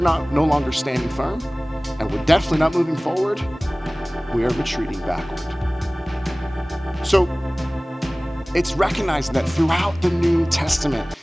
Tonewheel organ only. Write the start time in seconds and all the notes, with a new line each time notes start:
0.08 C3 C4 E4
0.12 A4
1.40 C3 C4 E4
1.44 A4
3.60 E3 D4 F#4 G4
3.65 A4
4.93 E3 D4 F#4 G4
4.97 A4
7.13 C3 C4 E4
7.17 A4
8.46 C3 C4 E4 A4
9.34 C3 C4 E4 D5
10.03 C3 C4 E4 A4
10.67 E3 D4 G4 F#5
10.71 A4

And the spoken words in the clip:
not no longer standing firm and we're definitely not moving forward. We are retreating backward. So it's recognizing that throughout the New Testament,